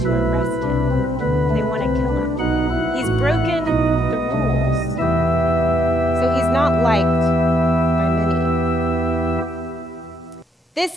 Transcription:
<<
  \new Staff \with { instrumentName = "Pipe organ" } { \time 4/4 \key e \minor \tempo 4 = 44 << { b'4 b'4 fis''4 dis''4 | <b g' e''>1 | } \\ { e'8 d'16 c'16 b16 a16 c'16 d'16 dis'16 e'16 fis'16 e'16 dis'16 b16 a16 g16 | e'1 | } >> }
  \new Staff \with { instrumentName = "Pipe organ" } { \clef bass \time 4/4 \key e \minor <b,, b,>8 <c, c>8 <d, d>8 <c, c>8 <b,, b,>8 <a,, a,>8 <b,, b,>8 <c, c>8 | <e, e>1 | }
>>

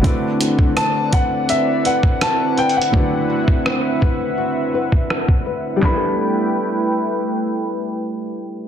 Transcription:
<<
  \new Staff \with { instrumentName = "Grand piano" } { \time 4/4 \key d \mixolydian \tempo 4 = 83 r4 a''8 fis''8 e''8 fis''8 a''8 g''16 fis''16~ | fis''2. r4 | b''1 | }
  \new Staff \with { instrumentName = "Analog synth pad" } { \time 4/4 \key d \mixolydian << { <c' e' b' fis''>1~ | <c' e' b' fis''>1 | <a e' b' g''>1 | } \\ { d''1 | e''1 | r1 | } >> }
  \new Staff \with { instrumentName = "Nylon-string guitar" } { \time 4/4 \key d \mixolydian d8 fis'8 c'8 b'8 fis'8 b'8 fis'8 b'8 | d8 fis'8 c'8 b'8 fis'8 b'8 fis'8 b'8 | <g b e' a'>1 | }
  \new Staff \with { instrumentName = "Felt piano" } { \time 4/4 \key d \mixolydian <d a c' e' fis' b'>1 | <d a c' e' fis' b'>1 | <g d' e' a' b'>1 | }
  \new DrumStaff \with { instrumentName = "Drums" } \drummode { \time 4/4 <hh bd>8 hh16 bd16 <hh ss>8 <hh bd>8 hh8 hh16 bd16 \tuplet 3/2 { <hh ss>16 r16 r16 hh16 hh16 hh16 } | bd8. bd16 ss8 bd8 r8. bd16 ss16 bd8. | <hc bd sn>4 r4 r4 r4 | }
>>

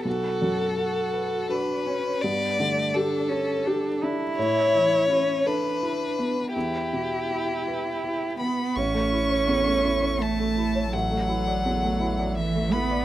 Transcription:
<<
  \new Staff \with { instrumentName = "Violin" } { \time 3/4 \key a \mixolydian \tempo 4 = 83 a'2 b'4 | d''4 a'4. r8 | cis''4. b'4. | g'2~ g'8 b''8 |
cis'''2 a''4 | fis''2 e''8 b''8 | }
  \new Staff \with { instrumentName = "Felt piano" } { \time 3/4 \key a \mixolydian b,,8 fis,8 fis'8 b'8 fis'8 cis'8 | g,8 d8 g'8 a'8 g'8 d'8 | a,8 e8 e'8 a'8 e'8 b8 | e,8 b,8 e'8 b'8 e'8 b8 |
a,,16 a16 e'16 cis''16 e,16 a16 e'16 cis''8 a16 e'16 cis''16 | a,,16 a16 e'16 d''16 e,16 a16 e'16 d''8 a16 e'16 d''16 | }
  \new Staff \with { instrumentName = "Cello" } { \time 3/4 \key a \mixolydian fis'4 fis'4 d'8 cis'8 | b8 a8 d'8 cis'8 d'8 e'8~ | e'4 cis'8 d'4. | e'2~ e'8 b8 |
cis'2 a4 | fis2 e8 b8 | }
  \new Staff \with { instrumentName = "Analog synth pad" } { \time 3/4 \key a \mixolydian << { r2. | r2. | r2. | r2. |
<e a'>2.~ | <e a'>2. | } \\ { r2. | r2. | r2. | r2. |
e'2. | d2. | } >> }
  \new Staff \with { instrumentName = "Sub bass" } { \clef bass \time 3/4 \key a \mixolydian r2. | r2. | r2. | r2. |
a,,2.~ | a,,2. | }
>>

